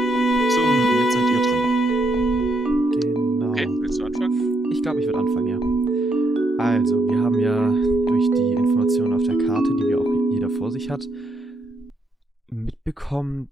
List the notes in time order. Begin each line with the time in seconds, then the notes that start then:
Already playing: B4
0.16 B3
0.40 A4
0.64 B3
0.88 F#4
1.13 B3
1.38 B4
1.64 B3
1.89 A4
2.14 B3
2.40 F#4
2.66 D4
2.91 A4
3.16 B3
3.41 F#4
3.66 D4
3.90 F#4
4.15 B3
4.40 F#4
4.65 D4
4.90 A4
5.14 B3
5.38 F#4
5.62 B3
5.87 A4
6.12 D4
6.36 F#4
6.61 B3
6.85 G#4
7.09 B3
7.34 G#4
7.58 B3
7.82 G#4
8.07 B3
8.32 B4
8.57 B3
8.82 G#4
9.06 B3
9.31 E4
9.56 C#4
9.81 G#4
10.06 B3